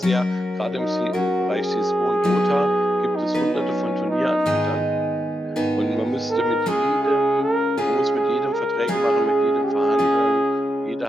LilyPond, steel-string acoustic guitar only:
\new Staff \with { instrumentName = "Steel-string acoustic guitar" } { \time 6/8 \key fis \major \tempo 4. = 54 <fis cis' fis' ais'>4. <fis cis' fis' ais'>4. | <fis b dis' b'>4. <fis b dis' b'>4. | <gis, dis gis b dis' gis'>4. <gis, dis gis b dis' gis'>4. | <cis gis cis' eis' gis'>4. <cis gis cis' eis' gis'>4. |
<cis gis cis' eis' gis'>4. <cis gis cis' eis' gis'>4. | }